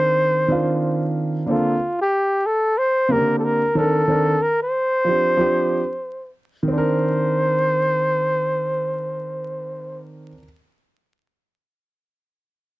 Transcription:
Already playing: D#3 C4 D4 A#4 C5
0.48 D#3 C4 D4 F4
1.46 D3 A#3 C4 F4 A4
2.01 G4
2.46 A4
2.78 C5
3.08 C#3 A#3 C4 G4 A#4
3.15 D3
3.39 A4
3.44 A#4
3.75 D#3 C4 D4 A4 A#4
4.07 D#3 C4 D4 A#4
4.42 A#4
4.63 C5
5.04 F3 C4 D4 G4
5.37 F3 C4 D4 G4
6.63 D#3
6.68 C4 C5
6.73 D4
6.78 A#4

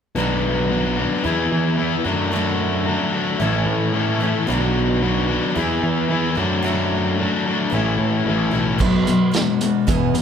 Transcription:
0.15 B1 B2 F#3 B3 D4 F#4
0.70 F#3 B3 D4 F#4
0.97 B3 D4 F#4
1.23 E2 E3 G#3 B3 E4 G#4
1.52 E3
1.77 E3 B3 E4 G#4
2.04 F#2 F#3 A3 D4 E4 F#4
2.32 F#3 A3 D4 F#4
2.37 E4
2.86 F#3 A3 D4 F#4
3.12 A3 D4 F#4
3.39 A1 A2 E3 A3 C#4 E4
3.43 A4
3.66 A2
3.93 A2 E3 A3 C#4 E4
4.20 A3 C#4 E4 A4
4.47 B1 B2 F#3 B3 D4 F#4
5.01 F#3 B3 D4 F#4
5.29 B3 D4 F#4
5.55 E2 E3 G#3 B3 E4 G#4
5.83 E3
6.09 E3 B3 E4 G#4
6.35 F#2 A3 D4 E4 F#4
6.40 F#3
6.63 F#3 A3 D4 F#4
6.68 E4
7.18 F#3 A3 D4 F#4
7.46 A3 D4 F#4
7.73 A1 A2 E3 A3 C#4 E4
7.99 A2
8.26 A1 A2 E3 A3 C#4 E4
8.52 B1 A3 C#4 E4
8.80 B1 B2 F#3 B3 D4 F#4, kick, crash
9.05 B2 F#3 B3 D4 F#4, closed hi-hat
9.31 B2 F#3 B3 D4 F#4, snare, closed hi-hat
9.36 G#3
9.61 B2 G#3 B3 D4 F#4, closed hi-hat
9.87 E2 B2 E3 G#3 B3 G#4, kick, closed hi-hat
10.14 E2 B2 E3 G#3 B3 G#4, closed hi-hat

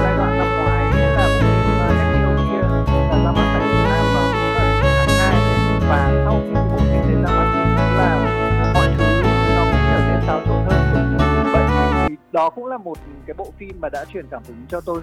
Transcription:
Already playing: A1 A2 E3 G#3 C#4 E4 B4 C#5 E6
0.16 G#3 C#4 E4 A4 C#5
0.42 E3 C#4 E4 C#5
0.66 G#1 C#4
0.90 C#2 A2 E3 G#3 C#4 E4 C#5
1.15 G#1 G#3 C#4 E4 C#5
1.39 A1 A2 E3 G#3 C#4 E4 A4 C#5
1.64 A1 G#3 C#4 E4 C#5
1.88 E2 A2 E3 G#3 C#4 E4 G#4 C#5
2.12 C#2 G#3 C#4 E4 C#5
2.37 E3 G#3 C#4 E4 C#5 C#6
2.62 A1 C#4
2.86 C#2 A2 E3 G#3 C#4 E4 C#5 A5
3.11 B1 G#3 C#4 E4 C#5 B5
3.35 A1 A2 E3 G#3 C#4 E4 G#4 C#5 C#6
3.60 G#3 C#4 E4 A4 C#5
3.73 A1
3.84 A2 E3 G#3 C#4 E4 B4 C#5
4.08 G#3 C#4 E4 C#5
4.33 E3 C#4 E4 A4 C#5
4.58 G#1 C#4
4.82 C#2 A2 E3 G#3 C#4 E4 C#5
5.06 G#1 G#3 C#4 E4 C#5
5.30 A1 A2 E3 G#3 C#4 E4 A4 C#5 C#6
5.54 A1 G#3 C#4 E4 C#5
5.80 E2 A2 E3 G#3 C#4 E4 G#4 C#5
6.03 C#2 G#3 C#4 E4 C#5
6.28 E3 G#3 C#4 E4 C#5
6.54 A1 C#4
6.77 C#2 A2 E3 G#3 C#4 E4 C#5
7.02 B1 G#3 C#4 E4 C#5
7.26 A1 A2 E3 A3 C#4 F#4 A4 E6
7.52 A3 C#4 F#4 A4
7.65 A1
7.77 A2 E3 A3 C#4 F#4 A4 B4
8.01 A3 C#4 F#4 A4
8.25 E3 A3 C#4 F#4 A4
8.50 G#1 B3
8.64 C#4
8.74 C#2 A2 E3 A3 C#4 F#4 A4 C#5
8.98 G#1 A3 C#4 F#4 A4 C#5
9.22 A1 A2 E3 A3 C#4 F#4 A4
9.47 A1 A3 C#4 F#4 A4
9.71 C#2 A2 E3 A3 C#4 F#4 G#4 A4
9.96 A1 A3 C#4 F#4 A4
10.20 E3 A3 C#4 F#4 A4
10.46 A1 C#4
10.69 C#2 A2 E3 A3 C#4 F#4 A4 F#6
10.93 B1 A3 C#4 F#4 A4
11.19 D2 D3 A3 C#4 F#4 A4 D6
11.43 C#4 F#4 A4
11.55 D2
11.67 D3 A3 C#4 F#4 A4 B4
11.91 C#4 F#4 A4

